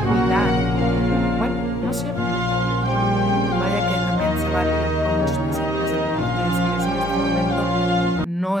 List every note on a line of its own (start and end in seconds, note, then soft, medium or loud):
0.04 1.96 A#1 medium
0.04 0.40 A#2 medium
0.04 1.96 A#2 medium
0.04 2.15 A#2 medium
0.04 1.80 C#3 medium
0.04 0.75 A#3 medium
0.04 1.81 A#3 medium
0.04 0.75 C#4 medium
0.04 0.50 F#4 loud
0.04 0.75 F#4 medium
0.04 0.51 F#4 loud
0.04 0.75 A#4 medium
0.04 0.77 F#5 loud
0.24 1.64 A#3 medium
0.41 0.73 C#3 soft
0.41 4.22 C#3 medium
0.41 0.73 C#4 medium
0.41 0.74 A#4 medium
0.59 4.22 F5 medium
0.76 1.09 F3 medium
0.76 1.09 C#4 medium
0.76 1.77 F4 medium
0.76 1.81 F4 medium
0.76 1.78 F4 medium
0.76 1.80 A#4 medium
0.76 3.00 A#4 medium
0.76 1.09 A#4 medium
0.76 1.82 F5 medium
1.12 1.43 F3 medium
1.12 1.47 C4 medium
1.12 1.43 C#4 soft
1.12 1.44 A#4 medium
1.12 4.22 A#5 medium
1.47 1.78 F3 medium
1.47 1.82 A#3 medium
1.47 1.78 C#4 soft
1.47 4.22 F4 medium
1.47 1.78 A#4 medium
1.65 1.99 A#3 medium
1.82 2.13 F3 medium
1.82 2.33 F3 medium
1.82 2.13 C#4 medium
1.82 2.17 C#4 medium
1.82 2.14 A#4 medium
2.00 2.49 A#3 medium
2.16 4.15 A#1 medium
2.16 4.22 A#2 medium
2.16 4.15 A#2 medium
2.16 4.16 C#3 medium
2.16 2.80 F3 medium
2.16 4.15 A#3 medium
2.16 3.47 C#4 medium
2.16 2.48 C#4 medium
2.16 2.80 F4 medium
2.16 2.86 F5 medium
2.16 2.80 F5 loud
2.16 3.48 C6 medium
2.33 4.22 F3 medium
2.33 2.60 F4 medium
2.50 4.35 A#3 medium
2.50 2.83 C#4 medium
2.50 2.78 C5 medium
2.68 2.84 A#4 soft
2.84 3.52 G3 medium
2.84 3.18 C4 medium
2.84 3.52 G4 medium
2.84 3.84 C5 medium
2.84 3.11 C5 medium
2.84 3.54 G5 medium
2.84 3.52 G5 medium
3.01 3.28 F4 medium
3.01 3.67 A#4 medium
3.18 3.51 C4 medium
3.18 3.45 C5 medium
3.35 3.62 C#4 soft
3.35 4.22 C6 medium
3.51 4.19 F3 medium
3.51 4.20 C#4 medium
3.51 4.19 F4 medium
3.51 3.78 C5 medium
3.51 4.22 C#5 medium
3.51 4.19 F5 loud
3.51 4.18 F5 medium
3.51 4.18 C6 medium
3.68 3.95 F4 medium
3.68 4.87 A#4 medium
3.85 4.12 C5 medium
3.85 4.22 C5 medium
4.02 4.22 C#4 soft
4.02 4.19 C#4 medium
4.18 6.15 D#2 medium
4.18 6.21 D#3 medium
4.18 5.19 D#3 medium
4.18 6.14 G3 medium
4.18 5.18 D#4 medium
4.18 6.14 D#4 medium
4.18 5.52 D#4 medium
4.18 4.86 D#4 medium
4.18 5.19 D#5 medium
4.18 5.22 D#5 medium
4.18 5.52 A#5 medium
4.36 6.51 A#3 soft
4.36 4.64 G4 medium
4.54 6.21 D#4 medium
4.54 4.81 A#4 medium
4.71 6.02 G4 soft
4.71 4.88 G#4 soft
4.88 5.52 D#4 medium
4.88 5.14 A#4 medium
4.88 5.85 A#4 soft
5.05 5.31 G4 soft
5.05 5.69 D#5 medium
5.20 5.53 C#3 medium
5.20 5.53 C#4 medium
5.20 5.47 A#4 medium
5.20 5.53 C#5 medium
5.20 5.52 G5 medium
5.38 5.64 D#4 medium
5.38 8.24 A#5 medium
5.52 6.19 D#3 medium
5.52 6.19 C4 medium
5.52 6.20 D#4 medium
5.52 6.19 D#4 medium
5.52 5.80 A#4 soft
5.52 6.18 D#5 medium
5.52 6.21 D#5 medium
5.52 6.21 G5 medium
5.52 6.17 A#5 medium
5.70 5.96 G4 medium
5.70 6.21 D#5 medium
5.86 7.01 A#4 medium
5.86 6.13 A#4 medium
6.03 6.19 D#4 medium
6.03 6.22 G4 medium
6.18 8.13 A#1 medium
6.18 8.14 A#1 medium
6.18 8.20 A#2 medium
6.18 8.01 F3 medium
6.18 6.85 F3 medium
6.18 7.50 C#4 medium
6.18 8.01 C#4 medium
6.18 6.85 F4 medium
6.18 6.83 F5 loud
6.18 6.87 F5 medium
6.18 7.51 C6 medium
6.36 8.21 F3 soft
6.36 6.62 F4 medium
6.53 8.24 A#3 medium
6.53 6.79 C5 medium
6.69 8.01 C#4 soft
6.69 6.86 A#4 soft
6.84 7.52 G3 medium
6.84 7.84 F4 medium
6.84 7.51 G4 medium
6.84 7.12 C5 medium
6.84 7.50 G5 medium
6.84 7.54 G5 medium
7.02 7.28 F4 medium
7.02 7.67 A#4 medium
7.18 7.45 C5 medium
7.18 7.50 C#5 medium
7.35 7.61 C#4 soft
7.35 8.20 F5 medium
7.50 8.18 F3 medium
7.50 8.16 C#4 medium
7.50 8.17 F4 medium
7.50 7.78 C5 medium
7.50 8.20 C#5 medium
7.50 8.18 F5 loud
7.50 8.21 F5 medium
7.50 8.17 C6 medium
7.68 7.95 F4 medium
7.68 8.24 A#4 medium
7.85 8.20 F4 medium
7.85 8.11 C5 medium
8.02 8.18 C#4 medium
8.02 8.21 C#4 medium
8.18 8.24 D#2 medium
8.18 8.24 D#3 medium
8.18 8.24 G3 medium
8.18 8.24 D#4 medium
8.18 8.24 D#5 loud
8.18 8.24 D#5 medium
8.18 8.24 A#5 medium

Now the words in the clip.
cuidar. Bueno, no siempre. Vaya que también se vale, yo con muchos pacientes he tenido que decirles en este momento, no